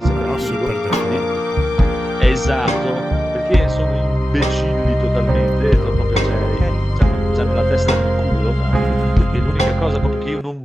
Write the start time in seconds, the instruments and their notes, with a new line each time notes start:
Already playing: grand piano A#2 F3 A#3 D4 F4, string section A#4 F5 D6
0.05 alto flute G4, floor tom
0.51 alto flute G#4
0.90 grand piano F3 A#3 D4 G#4, cross-stick
0.95 alto flute A#4
1.36 string section G5
1.57 floor tom
1.78 grand piano F3 A#3 D4 G#4, kick, floor tom
2.23 kick
2.45 floor tom
2.65 grand piano D3 F3 A#3 G4, cross-stick
2.70 alto flute D5
3.11 alto flute D#5, floor tom
3.53 fretless electric bass C2, grand piano C3 G3 C4 D#4 G4, string section G4 D#5 C6, kick, floor tom
4.40 grand piano G3 C4 D#4 G4, alto flute D#5, cross-stick
4.85 fretless electric bass C2
5.27 grand piano G3 C4 D#4 G4, alto flute C5, floor tom
5.72 fretless electric bass G1, alto flute A#4, kick
5.94 floor tom
6.14 grand piano G3 C4 D#4 G4, cross-stick
6.58 fretless electric bass G1, floor tom
7.00 fretless electric bass F1, grand piano C3 G#3 C4 F4 G#4, string section G#4 F5, alto flute G#4, kick, floor tom
7.46 alto flute C5
7.87 grand piano G#3 C4 F4 A#4, cross-stick
8.31 fretless electric bass C2
8.73 grand piano G#3 C4 F4 G#4, floor tom
9.16 fretless electric bass F1, kick
9.37 floor tom
9.59 grand piano G#3 C4 F4 G5, alto flute C5, cross-stick
10.02 alto flute G#4, floor tom